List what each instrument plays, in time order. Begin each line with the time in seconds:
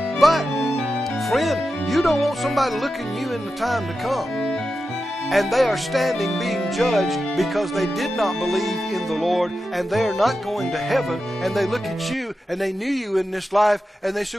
Already playing: viola G3, violin B3 E5
0.15 cello D3, violin D5
0.46 cello C#3, viola A3, violin C#4 A5
0.61 violin B3
0.78 cello B2, viola B3, violin C#4 G5
0.93 violin D4
1.08 cello A2, viola C#4, violin E4 F#5
1.24 viola A3
1.41 cello G2, viola B3, violin E5
1.57 viola C#4
1.71 cello F#2, viola D4, violin F#4 D5
2.05 cello A2, violin C#4
2.36 cello B2, viola B3, violin D4 F#5
2.68 cello C#3, viola B3, violin E4 F#5
2.83 violin E5
3.00 cello B2, viola D4, violin F#4 D5
3.15 violin G4
3.32 cello A2, viola C#4
3.48 violin F#4
3.63 cello G2, viola B3, violin E4 E5
3.94 cello B2, violin D4 F#5
4.10 violin G5
4.26 cello C#3, viola A3, violin E4 E5
4.57 cello A2, viola C#4, violin F#5
4.74 viola D4
4.89 cello B2, viola E4, violin E4 G5
5.05 violin A5
5.20 cello C#3
5.37 violin G5
5.51 cello D3, violin F#4 F#5
5.83 cello E3, violin G4 E5
6.14 cello F3, viola D4, violin F4 D5
6.44 cello G3, viola C4, violin E5
6.75 cello F3, viola D4, violin A4 F5
6.93 violin G5
7.07 cello D3
7.24 violin F5
7.39 cello E3, violin B4 E5
7.70 cello F3, violin A4 D5
7.87 violin G#4
8.01 cello A3, viola C4, violin A4 A5
8.19 viola D4
8.35 viola E4
8.50 viola F4
8.67 viola E4
8.99 viola C4
9.15 viola D4
9.31 viola E4
9.46 viola F4
9.63 viola G4
9.78 viola A4
9.93 cello A2, violin C5 A5
10.26 cello B2, violin A4 G5
10.41 violin G4
10.57 cello C3, violin A4 F5
10.74 cello D3
10.89 violin B4 E5
11.05 cello C3
11.20 cello B2, violin A4 D5
11.53 cello A2
11.83 cello E3, violin G#4 E5
12.00 violin D5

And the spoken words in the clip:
But, friend, you don't want somebody looking you in the time to come. And they are standing being judged because they did not believe in the Lord and they are not going to heaven. And they look at you and they knew you in this life and they say,